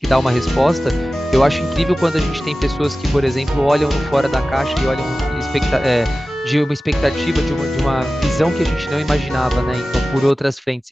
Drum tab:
CC |x-------|--------|--------|----x---|
RD |--------|--------|--------|--------|
HH |-oxoxoxo|xoxo-oxo|xoxoxoxo|xoxo----|
SD |--o---o-|--o---o-|--o---o-|--o-----|
BD |o-o-o-o-|o-o-o-o-|o-o-o-o-|o-o-o---|

CC |x-------|--------|
RD |--x-x-x-|x-x-x-x-|
HH |-opopopo|popopopo|
SD |--o---o-|--o---o-|
BD |o-o-o-o-|o-o-o-o-|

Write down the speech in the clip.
que dar uma resposta, eu acho incrível quando a gente tem pessoas que, por exemplo, olham fora da caixa e olham é, de uma expectativa, de uma, de uma visão que a gente não imaginava, né? Então, por outras frentes.